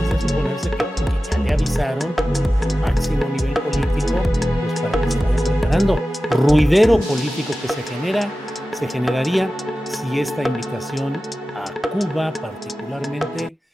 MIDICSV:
0, 0, Header, 1, 5, 480
1, 0, Start_track
1, 0, Key_signature, 3, "minor"
1, 0, Tempo, 344828
1, 155, Time_signature, 4, 2, 24, 8
1, 18774, End_track
2, 0, Start_track
2, 0, Title_t, "String section"
2, 0, Program_c, 0, 48
2, 0, Note_on_c, 0, 54, 87
2, 0, Note_on_c, 0, 61, 79
2, 0, Note_on_c, 0, 69, 81
2, 0, Note_on_c, 0, 73, 96
2, 2020, Note_off_c, 0, 54, 0
2, 2021, Note_off_c, 0, 61, 0
2, 2021, Note_off_c, 0, 69, 0
2, 2021, Note_off_c, 0, 73, 0
2, 2072, Note_on_c, 0, 52, 85
2, 2073, Note_on_c, 0, 59, 78
2, 2074, Note_on_c, 0, 68, 82
2, 2074, Note_on_c, 0, 71, 94
2, 9698, Note_off_c, 0, 52, 0
2, 9698, Note_off_c, 0, 59, 0
2, 9699, Note_off_c, 0, 68, 0
2, 9699, Note_off_c, 0, 71, 0
2, 9755, Note_on_c, 0, 57, 66
2, 9756, Note_on_c, 0, 49, 75
2, 9756, Note_on_c, 0, 69, 82
2, 9757, Note_on_c, 0, 66, 69
2, 17379, Note_off_c, 0, 57, 0
2, 17380, Note_off_c, 0, 49, 0
2, 17380, Note_off_c, 0, 66, 0
2, 17380, Note_off_c, 0, 69, 0
2, 17433, Note_on_c, 0, 47, 77
2, 17433, Note_on_c, 0, 64, 68
2, 17434, Note_on_c, 0, 56, 70
2, 17434, Note_on_c, 0, 68, 85
2, 18774, Note_off_c, 0, 47, 0
2, 18774, Note_off_c, 0, 56, 0
2, 18774, Note_off_c, 0, 64, 0
2, 18774, Note_off_c, 0, 68, 0
2, 18774, End_track
3, 0, Start_track
3, 0, Title_t, "Wobble bass"
3, 0, Program_c, 1, 39
3, 0, Note_on_c, 1, 33, 105
3, 143, Note_off_c, 1, 33, 0
3, 156, Note_on_c, 1, 30, 100
3, 622, Note_off_c, 1, 30, 0
3, 1355, Note_on_c, 1, 32, 87
3, 1478, Note_off_c, 1, 32, 0
3, 1835, Note_on_c, 1, 37, 95
3, 2058, Note_off_c, 1, 37, 0
3, 2075, Note_on_c, 1, 28, 97
3, 2542, Note_off_c, 1, 28, 0
3, 3038, Note_on_c, 1, 30, 83
3, 3503, Note_off_c, 1, 30, 0
3, 3516, Note_on_c, 1, 32, 110
3, 3982, Note_off_c, 1, 32, 0
3, 3997, Note_on_c, 1, 28, 99
3, 4462, Note_off_c, 1, 28, 0
3, 5196, Note_on_c, 1, 30, 86
3, 5319, Note_off_c, 1, 30, 0
3, 5437, Note_on_c, 1, 30, 86
3, 5902, Note_off_c, 1, 30, 0
3, 5915, Note_on_c, 1, 28, 93
3, 6381, Note_off_c, 1, 28, 0
3, 6875, Note_on_c, 1, 30, 84
3, 7341, Note_off_c, 1, 30, 0
3, 7355, Note_on_c, 1, 32, 110
3, 7821, Note_off_c, 1, 32, 0
3, 7834, Note_on_c, 1, 28, 96
3, 8301, Note_off_c, 1, 28, 0
3, 9037, Note_on_c, 1, 32, 97
3, 9259, Note_off_c, 1, 32, 0
3, 9650, Note_on_c, 1, 37, 86
3, 9747, Note_off_c, 1, 37, 0
3, 18774, End_track
4, 0, Start_track
4, 0, Title_t, "Downlifter"
4, 0, Program_c, 2, 103
4, 9754, Note_on_c, 2, 60, 69
4, 13594, Note_off_c, 2, 60, 0
4, 18774, End_track
5, 0, Start_track
5, 0, Title_t, "Drums"
5, 153, Note_on_c, 9, 37, 72
5, 155, Note_on_c, 9, 36, 119
5, 287, Note_on_c, 9, 42, 38
5, 292, Note_off_c, 9, 37, 0
5, 294, Note_off_c, 9, 36, 0
5, 393, Note_off_c, 9, 42, 0
5, 393, Note_on_c, 9, 42, 80
5, 533, Note_off_c, 9, 42, 0
5, 634, Note_on_c, 9, 37, 53
5, 773, Note_off_c, 9, 37, 0
5, 875, Note_on_c, 9, 36, 66
5, 875, Note_on_c, 9, 42, 64
5, 875, Note_on_c, 9, 82, 37
5, 1009, Note_on_c, 9, 37, 74
5, 1014, Note_off_c, 9, 36, 0
5, 1014, Note_off_c, 9, 42, 0
5, 1014, Note_off_c, 9, 82, 0
5, 1113, Note_on_c, 9, 38, 125
5, 1148, Note_off_c, 9, 37, 0
5, 1252, Note_off_c, 9, 38, 0
5, 1352, Note_on_c, 9, 42, 77
5, 1487, Note_on_c, 9, 37, 50
5, 1489, Note_on_c, 9, 36, 114
5, 1491, Note_off_c, 9, 42, 0
5, 1626, Note_off_c, 9, 37, 0
5, 1628, Note_off_c, 9, 36, 0
5, 1726, Note_on_c, 9, 82, 37
5, 1834, Note_on_c, 9, 37, 77
5, 1834, Note_on_c, 9, 42, 65
5, 1866, Note_off_c, 9, 82, 0
5, 1973, Note_off_c, 9, 37, 0
5, 1973, Note_off_c, 9, 42, 0
5, 2074, Note_on_c, 9, 36, 114
5, 2208, Note_on_c, 9, 42, 35
5, 2214, Note_off_c, 9, 36, 0
5, 2313, Note_off_c, 9, 42, 0
5, 2313, Note_on_c, 9, 42, 76
5, 2446, Note_on_c, 9, 37, 55
5, 2452, Note_off_c, 9, 42, 0
5, 2586, Note_off_c, 9, 37, 0
5, 2795, Note_on_c, 9, 37, 77
5, 2795, Note_on_c, 9, 42, 63
5, 2795, Note_on_c, 9, 82, 36
5, 2934, Note_off_c, 9, 37, 0
5, 2934, Note_off_c, 9, 42, 0
5, 2934, Note_off_c, 9, 82, 0
5, 3033, Note_on_c, 9, 38, 120
5, 3172, Note_off_c, 9, 38, 0
5, 3273, Note_on_c, 9, 37, 52
5, 3273, Note_on_c, 9, 42, 75
5, 3273, Note_on_c, 9, 82, 65
5, 3409, Note_on_c, 9, 36, 110
5, 3412, Note_off_c, 9, 37, 0
5, 3412, Note_off_c, 9, 42, 0
5, 3412, Note_off_c, 9, 82, 0
5, 3548, Note_off_c, 9, 36, 0
5, 3651, Note_on_c, 9, 37, 78
5, 3651, Note_on_c, 9, 82, 38
5, 3757, Note_on_c, 9, 42, 65
5, 3790, Note_off_c, 9, 37, 0
5, 3790, Note_off_c, 9, 82, 0
5, 3896, Note_off_c, 9, 42, 0
5, 3996, Note_on_c, 9, 36, 106
5, 4130, Note_on_c, 9, 37, 56
5, 4130, Note_on_c, 9, 42, 36
5, 4135, Note_off_c, 9, 36, 0
5, 4235, Note_off_c, 9, 42, 0
5, 4235, Note_on_c, 9, 42, 77
5, 4269, Note_off_c, 9, 37, 0
5, 4374, Note_off_c, 9, 42, 0
5, 4474, Note_on_c, 9, 37, 87
5, 4614, Note_off_c, 9, 37, 0
5, 4715, Note_on_c, 9, 42, 64
5, 4715, Note_on_c, 9, 82, 40
5, 4716, Note_on_c, 9, 36, 61
5, 4854, Note_off_c, 9, 42, 0
5, 4854, Note_off_c, 9, 82, 0
5, 4855, Note_off_c, 9, 36, 0
5, 4954, Note_on_c, 9, 37, 56
5, 4954, Note_on_c, 9, 38, 116
5, 5093, Note_off_c, 9, 37, 0
5, 5093, Note_off_c, 9, 38, 0
5, 5194, Note_on_c, 9, 42, 76
5, 5329, Note_on_c, 9, 36, 102
5, 5329, Note_on_c, 9, 37, 78
5, 5333, Note_off_c, 9, 42, 0
5, 5468, Note_off_c, 9, 36, 0
5, 5468, Note_off_c, 9, 37, 0
5, 5568, Note_on_c, 9, 82, 41
5, 5674, Note_on_c, 9, 42, 67
5, 5707, Note_off_c, 9, 82, 0
5, 5808, Note_on_c, 9, 37, 56
5, 5814, Note_off_c, 9, 42, 0
5, 5914, Note_on_c, 9, 36, 107
5, 5947, Note_off_c, 9, 37, 0
5, 6046, Note_on_c, 9, 42, 38
5, 6053, Note_off_c, 9, 36, 0
5, 6151, Note_off_c, 9, 42, 0
5, 6151, Note_on_c, 9, 37, 83
5, 6151, Note_on_c, 9, 42, 80
5, 6290, Note_off_c, 9, 37, 0
5, 6290, Note_off_c, 9, 42, 0
5, 6631, Note_on_c, 9, 37, 52
5, 6631, Note_on_c, 9, 42, 67
5, 6631, Note_on_c, 9, 82, 38
5, 6770, Note_off_c, 9, 37, 0
5, 6770, Note_off_c, 9, 42, 0
5, 6770, Note_off_c, 9, 82, 0
5, 6871, Note_on_c, 9, 38, 111
5, 7005, Note_on_c, 9, 37, 83
5, 7010, Note_off_c, 9, 38, 0
5, 7111, Note_on_c, 9, 42, 76
5, 7111, Note_on_c, 9, 82, 68
5, 7144, Note_off_c, 9, 37, 0
5, 7247, Note_on_c, 9, 36, 97
5, 7250, Note_off_c, 9, 42, 0
5, 7250, Note_off_c, 9, 82, 0
5, 7386, Note_off_c, 9, 36, 0
5, 7487, Note_on_c, 9, 37, 54
5, 7487, Note_on_c, 9, 82, 38
5, 7593, Note_on_c, 9, 42, 67
5, 7626, Note_off_c, 9, 37, 0
5, 7626, Note_off_c, 9, 82, 0
5, 7732, Note_off_c, 9, 42, 0
5, 7833, Note_on_c, 9, 36, 113
5, 7834, Note_on_c, 9, 37, 85
5, 7969, Note_on_c, 9, 42, 40
5, 7972, Note_off_c, 9, 36, 0
5, 7973, Note_off_c, 9, 37, 0
5, 8074, Note_off_c, 9, 42, 0
5, 8074, Note_on_c, 9, 42, 82
5, 8213, Note_off_c, 9, 42, 0
5, 8314, Note_on_c, 9, 37, 61
5, 8453, Note_off_c, 9, 37, 0
5, 8554, Note_on_c, 9, 42, 68
5, 8554, Note_on_c, 9, 82, 39
5, 8687, Note_on_c, 9, 37, 86
5, 8694, Note_off_c, 9, 42, 0
5, 8694, Note_off_c, 9, 82, 0
5, 8793, Note_on_c, 9, 38, 120
5, 8827, Note_off_c, 9, 37, 0
5, 8932, Note_off_c, 9, 38, 0
5, 9033, Note_on_c, 9, 42, 81
5, 9166, Note_on_c, 9, 37, 56
5, 9168, Note_on_c, 9, 36, 104
5, 9172, Note_off_c, 9, 42, 0
5, 9305, Note_off_c, 9, 37, 0
5, 9307, Note_off_c, 9, 36, 0
5, 9405, Note_on_c, 9, 82, 38
5, 9512, Note_off_c, 9, 82, 0
5, 9512, Note_on_c, 9, 37, 85
5, 9512, Note_on_c, 9, 42, 65
5, 9512, Note_on_c, 9, 48, 63
5, 9512, Note_on_c, 9, 82, 39
5, 9514, Note_on_c, 9, 36, 62
5, 9647, Note_on_c, 9, 47, 73
5, 9651, Note_off_c, 9, 37, 0
5, 9651, Note_off_c, 9, 42, 0
5, 9651, Note_off_c, 9, 48, 0
5, 9651, Note_off_c, 9, 82, 0
5, 9654, Note_off_c, 9, 36, 0
5, 9786, Note_off_c, 9, 47, 0
5, 9888, Note_on_c, 9, 42, 34
5, 9992, Note_off_c, 9, 42, 0
5, 9992, Note_on_c, 9, 42, 76
5, 10127, Note_on_c, 9, 37, 50
5, 10132, Note_off_c, 9, 42, 0
5, 10266, Note_off_c, 9, 37, 0
5, 10473, Note_on_c, 9, 37, 74
5, 10473, Note_on_c, 9, 42, 62
5, 10612, Note_off_c, 9, 37, 0
5, 10612, Note_off_c, 9, 42, 0
5, 10711, Note_on_c, 9, 38, 104
5, 10850, Note_off_c, 9, 38, 0
5, 10950, Note_on_c, 9, 37, 46
5, 10950, Note_on_c, 9, 42, 68
5, 11089, Note_off_c, 9, 37, 0
5, 11089, Note_off_c, 9, 42, 0
5, 11327, Note_on_c, 9, 37, 70
5, 11434, Note_on_c, 9, 42, 61
5, 11466, Note_off_c, 9, 37, 0
5, 11573, Note_off_c, 9, 42, 0
5, 11807, Note_on_c, 9, 37, 45
5, 11807, Note_on_c, 9, 42, 34
5, 11910, Note_off_c, 9, 42, 0
5, 11910, Note_on_c, 9, 42, 73
5, 11947, Note_off_c, 9, 37, 0
5, 12049, Note_off_c, 9, 42, 0
5, 12150, Note_on_c, 9, 37, 74
5, 12290, Note_off_c, 9, 37, 0
5, 12390, Note_on_c, 9, 42, 59
5, 12530, Note_off_c, 9, 42, 0
5, 12633, Note_on_c, 9, 37, 47
5, 12633, Note_on_c, 9, 38, 112
5, 12772, Note_off_c, 9, 37, 0
5, 12772, Note_off_c, 9, 38, 0
5, 12872, Note_on_c, 9, 42, 69
5, 13004, Note_on_c, 9, 37, 75
5, 13011, Note_off_c, 9, 42, 0
5, 13143, Note_off_c, 9, 37, 0
5, 13350, Note_on_c, 9, 42, 62
5, 13483, Note_on_c, 9, 37, 50
5, 13489, Note_off_c, 9, 42, 0
5, 13623, Note_off_c, 9, 37, 0
5, 13726, Note_on_c, 9, 42, 34
5, 13830, Note_off_c, 9, 42, 0
5, 13830, Note_on_c, 9, 37, 68
5, 13830, Note_on_c, 9, 42, 74
5, 13970, Note_off_c, 9, 37, 0
5, 13970, Note_off_c, 9, 42, 0
5, 14311, Note_on_c, 9, 37, 46
5, 14311, Note_on_c, 9, 42, 58
5, 14450, Note_off_c, 9, 37, 0
5, 14450, Note_off_c, 9, 42, 0
5, 14550, Note_on_c, 9, 38, 114
5, 14685, Note_on_c, 9, 37, 71
5, 14689, Note_off_c, 9, 38, 0
5, 14791, Note_on_c, 9, 42, 73
5, 14824, Note_off_c, 9, 37, 0
5, 14930, Note_off_c, 9, 42, 0
5, 15166, Note_on_c, 9, 37, 48
5, 15272, Note_on_c, 9, 42, 59
5, 15305, Note_off_c, 9, 37, 0
5, 15411, Note_off_c, 9, 42, 0
5, 15514, Note_on_c, 9, 37, 66
5, 15648, Note_on_c, 9, 42, 32
5, 15653, Note_off_c, 9, 37, 0
5, 15754, Note_off_c, 9, 42, 0
5, 15754, Note_on_c, 9, 42, 72
5, 15893, Note_off_c, 9, 42, 0
5, 15994, Note_on_c, 9, 37, 47
5, 16133, Note_off_c, 9, 37, 0
5, 16236, Note_on_c, 9, 42, 54
5, 16370, Note_on_c, 9, 37, 66
5, 16375, Note_off_c, 9, 42, 0
5, 16477, Note_on_c, 9, 38, 114
5, 16509, Note_off_c, 9, 37, 0
5, 16616, Note_off_c, 9, 38, 0
5, 16716, Note_on_c, 9, 42, 66
5, 16850, Note_on_c, 9, 37, 45
5, 16855, Note_off_c, 9, 42, 0
5, 16989, Note_off_c, 9, 37, 0
5, 17194, Note_on_c, 9, 37, 70
5, 17194, Note_on_c, 9, 42, 60
5, 17333, Note_off_c, 9, 37, 0
5, 17333, Note_off_c, 9, 42, 0
5, 17570, Note_on_c, 9, 42, 32
5, 17675, Note_off_c, 9, 42, 0
5, 17675, Note_on_c, 9, 42, 72
5, 17809, Note_on_c, 9, 37, 49
5, 17814, Note_off_c, 9, 42, 0
5, 17948, Note_off_c, 9, 37, 0
5, 18153, Note_on_c, 9, 37, 69
5, 18153, Note_on_c, 9, 42, 53
5, 18293, Note_off_c, 9, 37, 0
5, 18293, Note_off_c, 9, 42, 0
5, 18392, Note_on_c, 9, 38, 104
5, 18532, Note_off_c, 9, 38, 0
5, 18632, Note_on_c, 9, 37, 45
5, 18632, Note_on_c, 9, 42, 69
5, 18771, Note_off_c, 9, 37, 0
5, 18771, Note_off_c, 9, 42, 0
5, 18774, End_track
0, 0, End_of_file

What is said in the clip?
es de suponerse que porque ya le avisaron del máximo nivel político, pues para que se vaya preparando. Ruidero político que se genera, se generaría si esta invitación a Cuba particularmente